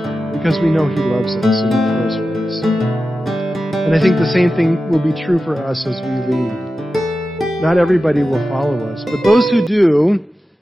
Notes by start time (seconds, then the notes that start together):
Already playing: A3
0.04 G2 D3
0.34 D3
0.50 D3 G3
0.79 D3
0.96 G3
1.24 D3
1.42 A2 A3
1.71 C4
1.88 E3
2.35 A3
2.62 E3 A3
2.80 B2 D3
3.26 D3 G3
3.55 G3
3.73 G3
4.00 D3 A3
4.17 B2
4.47 D3
4.64 D3
4.93 D3
5.10 B3
5.38 D3
5.56 C3
5.85 G3
6.03 C4
6.32 E4
6.49 C3
6.78 D3
6.94 E2 A4
7.41 G4
7.88 A3
8.16 B3
8.33 B2 D3 D4 F4
8.63 D4
8.80 F4
9.07 C5
9.24 B4